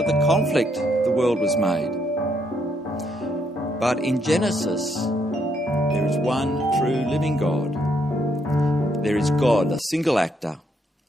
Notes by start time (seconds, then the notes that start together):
Already playing: D5
0.06 D2
0.31 D#5
0.41 F3 C4 D4
0.65 C5
0.76 A1 C5
1.10 F3 C4 D4
1.36 D5
1.47 A1
1.81 F3 C4 D4
2.17 A1
2.51 F3 C4 D4
2.85 A1
3.21 F3 C4 D4
3.56 A1
3.89 F3 C4 D4
4.25 A1 A2
4.60 F3 C4 D4
4.95 A1 A2
5.31 F3 C4 D4 F5
5.54 D5
5.67 D2
5.90 D#5
6.01 D3 G3 A#3 F4
6.24 F5
6.36 D2 D3
6.60 G5
6.71 D3 G3 A#3 F4 F5
6.94 D#5
7.06 D2 F5
7.40 D3 G3 A#3 F4
7.75 D2
8.10 D3 G3 A#3 F4
8.45 D2 D3
8.79 D3 G3 A#3 F4
9.15 D2 D3
9.51 D3 G3 A#3 F4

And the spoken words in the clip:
of the conflict, the world was made. But in Genesis, there is one true living God. There is God, a single actor,